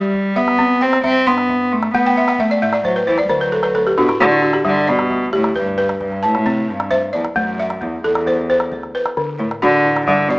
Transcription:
Already playing: G3 G4 E5
0.14 calabash thump
0.36 D2 B3 E5, calabash click
0.48 calabash click
0.59 C2 C4, calabash thump, calabash click
0.81 C4 G5
0.93 calabash click
1.04 C2 C4 E5, calabash thump, calabash click
1.27 G2 B3 C6
1.38 calabash click
1.49 calabash thump
1.72 A3
1.83 calabash click
1.94 A1 A3 B3 F#5, calabash thump, calabash click
2.05 G5, calabash click
2.17 E5, calabash click
2.28 F#5, calabash click
2.39 A3 E5, calabash thump
2.50 D5, calabash click
2.62 A2 A3 E5
2.73 D5, calabash click
2.84 F#3 C5, calabash thump
2.96 B4, calabash click
3.07 E2 E3 C5
3.18 D5, calabash click
3.23 G3
3.29 D2 D3 F#3 C5, calabash thump
3.40 B4, calabash click
3.52 A4
3.63 B4, calabash click
3.75 D2 A4, calabash thump
3.87 G4
3.98 A2 B2 D4 F#4
4.09 E4, calabash click
4.20 D3 F#4, calabash thump
4.31 E4
4.42 F#4, calabash click
4.53 G4, calabash click
4.65 G2 D3 G3, calabash thump
4.87 B2 D5
4.99 calabash click
5.10 D2, calabash thump
5.33 D2 A2 G4
5.44 calabash click
5.55 G2 B4, calabash thump
5.78 B4
5.89 calabash click
6.01 C2 G2, calabash thump
6.12 calabash click
6.23 A2 A5
6.35 calabash click
6.46 C3 C4, calabash thump
6.68 G2
6.80 calabash click
6.91 C5 E5, calabash thump
7.13 B1 E2 D5
7.25 calabash click
7.36 A1 F#2 A3, calabash thump
7.59 E5
7.70 calabash click
7.81 E2, calabash thump
8.04 E2 A4
8.15 calabash click
8.27 C5, calabash thump
8.50 C5
8.60 calabash click
8.72 D2, calabash thump
8.83 calabash click
8.95 B4
9.06 calabash click
9.17 D3, calabash thump
9.39 A2
9.51 calabash click
9.62 D3 D4 F#4, calabash thump
9.85 A2 E4
9.97 calabash click
10.07 G2 D3 G3, calabash thump
10.29 B2 D5

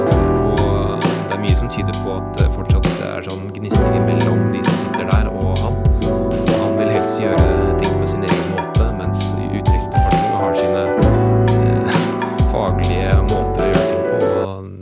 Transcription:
Already playing: B3 C#4 E4 G4 A4 B4 C#5 E5 F#5
0.06 E3 D4
0.11 E1 F#4, kick, closed hi-hat, shaker
0.17 G4
0.57 F#1, closed hi-hat, high woodblock, shaker
1.01 snare, closed hi-hat, high woodblock, shaker
1.31 high woodblock
1.47 kick, closed hi-hat, shaker
1.77 G1
1.93 closed hi-hat, shaker
2.38 kick, closed hi-hat, shaker
2.70 E1, kick
2.83 snare, closed hi-hat, shaker
3.30 closed hi-hat, shaker
3.71 A2 G3, kick, closed hi-hat
3.75 A1 B3 F#4, shaker
3.81 C#5
4.20 closed hi-hat, high woodblock, shaker
4.64 snare, closed hi-hat, high woodblock, shaker
4.94 high woodblock
5.11 kick, closed hi-hat, shaker
5.41 F#1
5.56 closed hi-hat, shaker
5.85 kick
6.01 A2 G3 B3 F#4, closed hi-hat, shaker
6.06 C#5
6.31 snare
6.46 E4 C#5, snare, closed hi-hat, shaker
6.77 G4 E5
6.93 A4 F#5, open hi-hat, shaker
7.22 E4 C#5
7.32 E3 D4
7.38 E1 F#4, kick, closed hi-hat, shaker
7.43 G4
7.84 F#1, closed hi-hat, high woodblock, shaker
8.28 snare, closed hi-hat, high woodblock, shaker
8.58 high woodblock
8.75 kick, closed hi-hat, shaker
9.04 G1
9.20 closed hi-hat, shaker
9.65 A5, kick, closed hi-hat, shaker
9.94 E1 G5, kick, snare
10.10 G5, snare, closed hi-hat, shaker
10.39 D4 B4 E5
10.57 F#4 D5, open hi-hat, shaker
10.86 D4 B4
10.97 A2 G3
11.02 A1 B3 C#4, kick, closed hi-hat, shaker
11.08 F4
11.14 F#4
11.48 closed hi-hat, high woodblock, shaker
11.92 snare, closed hi-hat, high woodblock, shaker
12.22 high woodblock
12.37 kick, closed hi-hat, shaker
12.68 F#1
12.83 closed hi-hat, shaker
13.12 kick
13.29 A4 F#5, closed hi-hat, shaker
13.59 G4 E5, snare
13.73 E4 C#5, snare, closed hi-hat, shaker
14.05 B4
14.20 C#4 A4, open hi-hat, shaker

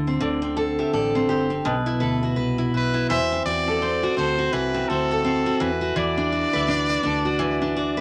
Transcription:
Already playing: D2 D3
0.07 C4
0.20 D2 D3 D5
0.42 C4
0.57 A4
0.79 G4 E5
0.93 A1 A4 D5
1.15 C4
1.29 G1 G4 C5
1.50 C4
1.65 B1 B2 B4
1.86 E4
2.00 D2 A4 B4
2.23 F#4
2.36 C2 B4
2.58 E4
2.74 B1 F#4 B4
2.94 E4
3.09 E2 E3 C5 E5
3.32 C4
3.45 E2 F#4 D5
3.68 A4 D5
3.82 C4 C5
4.03 F#4
4.17 D2 C4 A4 C5
4.39 F#4
4.53 C2 E3 B4
4.74 C4
4.88 D2 F#4 A4 C5
5.11 A4
5.24 C4
5.46 F#4
5.60 E2 E3 B4
5.81 F#4
5.96 E2 E3 D5
6.18 D4
6.32 F#4
6.53 D2 B4 E5
6.68 D4 D5
6.89 F#4
7.03 D2 D4 A4
7.25 F#4
7.39 E3 B4
7.62 D4
7.76 F#4 D5
7.97 B4

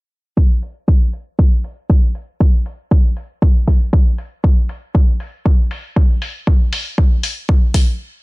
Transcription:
0.37 kick
0.62 open hi-hat
0.88 kick
1.13 open hi-hat
1.39 kick
1.64 open hi-hat
1.90 kick
2.15 open hi-hat
2.40 kick
2.66 open hi-hat
2.91 kick
3.17 open hi-hat
3.42 kick
3.67 kick, open hi-hat
3.93 kick
4.18 open hi-hat
4.44 kick
4.69 open hi-hat
4.95 kick
5.20 open hi-hat
5.46 kick
5.71 open hi-hat
5.96 kick
6.22 open hi-hat
6.47 kick
6.73 open hi-hat
6.98 kick
7.23 open hi-hat
7.49 kick
7.74 kick, open hi-hat

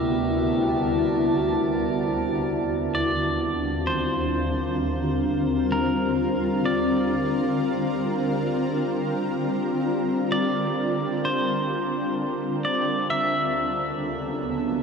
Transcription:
Already playing: D2 C3 G3 B3 E4 F#4 A#4 E5 A5 D6
2.04 D#2
2.24 D3
2.29 F4
2.37 G3
2.91 C4 D5
3.60 A#4
3.87 C5
5.72 A#4
6.65 D5
10.32 D5
11.25 C5
12.65 D5
13.10 D2 E5
13.25 C#3
13.34 A4
13.43 B3
13.73 F#3
14.28 E4

